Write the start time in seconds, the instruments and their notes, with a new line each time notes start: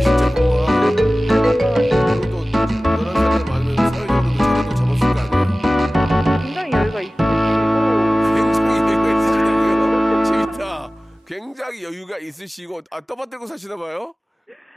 Already playing: upright bass B1
0.05 transistor combo organ B3 D4 F#4, marimba C#5, high conga, short guiro
0.22 short guiro
0.36 upright bass B1, marimba B4, cowbell, high conga, long guiro
0.67 upright bass F#2, transistor combo organ B3 D4 F#4, high conga, short guiro
0.82 marimba G#4, short guiro
0.98 upright bass A1, marimba A4, cowbell, high conga, long guiro
1.29 transistor combo organ A3 C#4 E4, marimba A4, high conga, short guiro
1.44 marimba B4, short guiro
1.60 upright bass A1, marimba C#5, cowbell, high conga, long guiro
1.75 marimba B4, high conga, high timbale
1.91 upright bass B1, transistor combo organ A3 C#4 F#4, marimba A4, high conga, low conga, short guiro
2.07 upright bass A1, low timbale, short guiro
2.23 upright bass A1, high conga, high timbale, long guiro
2.53 transistor combo organ A3 C#4 E4, high conga, high timbale, short guiro
2.69 high conga, high timbale, short guiro
2.84 upright bass E2, transistor combo organ A3 C#4 E4, high timbale, long guiro
3.01 high conga
3.15 upright bass C#2, transistor combo organ A3 C#4 E4, high conga, high timbale, short guiro
3.31 high timbale, short guiro
3.47 upright bass E1, high conga, high timbale, long guiro
3.77 transistor combo organ G#3 B3 E4, high conga, high timbale, short guiro
3.93 high timbale, short guiro
4.08 upright bass B1, transistor combo organ G#3 B3 C#4, high conga, high timbale, long guiro
4.39 upright bass G#1, transistor combo organ G#3 B3 D4, high conga, high timbale, low timbale, short guiro
4.55 high timbale, short guiro
4.71 upright bass B1, high conga, high timbale, long guiro
5.01 transistor combo organ B3 D4 F#4, high conga, high timbale, short guiro
5.17 high timbale, short guiro
5.32 upright bass F#2, transistor combo organ B3 D4 F#4, high conga, high timbale, long guiro
5.49 high conga
5.63 upright bass D2, transistor combo organ B3 D4 F#4, high conga, high timbale, low timbale, short guiro
5.79 high timbale, short guiro
5.94 upright bass F#1, transistor combo organ A3 C#4 F#4, low conga, high timbale, long guiro
6.10 upright bass F#1, transistor combo organ A3 C#4 F#4, low conga, high timbale, long guiro
6.25 upright bass F#1, transistor combo organ A3 C#4 F#4, low conga, high timbale, long guiro
6.72 upright bass F#1, transistor combo organ A3 C#4 F#4, low conga, high timbale, long guiro
7.19 upright bass A1, transistor combo organ A3 C#4 E4, low conga, low timbale, long guiro